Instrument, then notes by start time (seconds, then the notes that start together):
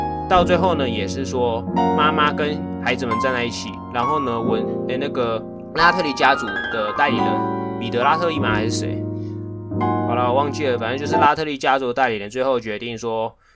grand piano
Already playing: D#2 D#3 A#3 C4 F#4 C5 D#5 F#5 G#5
0.33 F#2 F3
0.37 A#3 C#4 A#4
1.67 F#2 F3
1.71 A#3 C#4
1.76 A#4 F5 F#5 A#5
3.11 C6
4.03 C#6
4.37 A#2 F3
4.42 G#3 C4
4.46 G4
5.79 G#5 A#5 D6
6.21 D#6
6.34 F6
6.47 G6
6.56 G#6
6.64 G6
6.71 F6
6.78 D#6
6.88 C6
6.96 D6
7.06 A2 G3 C6
7.12 A3 C#4 F#4
7.18 F#5 G5 B5
8.02 C#6
8.36 G#2 F#3
8.40 A#3 D#4
8.45 F4
9.71 G#2 F#3
9.75 A#3 D#4
9.79 F4 F#5 G#5 C6
11.03 G2 F3
11.08 B3 E4 G4
11.13 E5 F5 A5